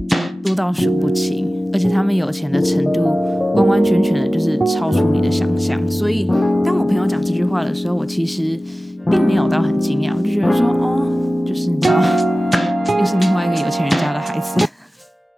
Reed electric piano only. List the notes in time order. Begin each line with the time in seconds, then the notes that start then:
Already playing: F#3 A#3 C#4 D#4 F4
0.78 F#3 C#4 D#4
0.83 A#4 F5
2.52 F#3 C#4 D#4 F4 A4
2.62 A#4
2.86 D#5
3.05 F5
3.41 C#5
3.54 G#3 B3 D#4
3.59 F#4 A#4
4.91 G2 F3 B3
4.96 D4 E4 A4
6.29 F#3 A#3 C#4
6.34 D#4 G4
6.42 G#4
9.07 F3 G#3 C4
9.11 D#4 G4
10.43 F3 A#3 C4
10.48 D4 G#4
11.82 F3 A#3 C#4
11.87 F#3 D#4 F5
14.56 F#3 A#3 B3
14.61 D#4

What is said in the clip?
多到数不清，而且他们有钱的程度完完全全的就是超出你的想象。所以，当我朋友讲这句话的时候，我其实并没有到很惊讶，我就觉得说，哦，就是你知道，又是另外一个有钱人家的孩子。